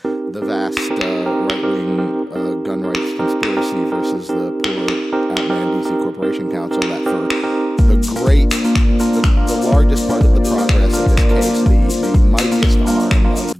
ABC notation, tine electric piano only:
X:1
M:4/4
L:1/16
Q:"Swing 16ths" 1/4=124
K:Cm
V:1 name="Tine electric piano"
[CEGB]2 z [CEGB]4 [CEGB]3 [CEGB]3 [CEGB]3 | [CEGB]2 z [CEGB]4 [CEGB]3 [CEGB]3 [CEGB]3 | [CEGB]2 z [CEGB]4 [CEGB]3 [CEGB]3 [CEGB]3 | [CEGB]2 z [CEGB]4 [CEGB]3 [CEGB]3 [CEGB]3 |
[B,DFB]2 z [B,DFB]4 [B,DFB]3 [B,DFB]3 [B,DFB]3 | [B,DFB]2 z [B,DFB]4 [B,DFB]3 [B,DFB]3 [B,DFB]3 | [B,DFB]2 z [B,DFB]4 [B,DFB]3 [B,DFB]3 [B,DFB]3 |]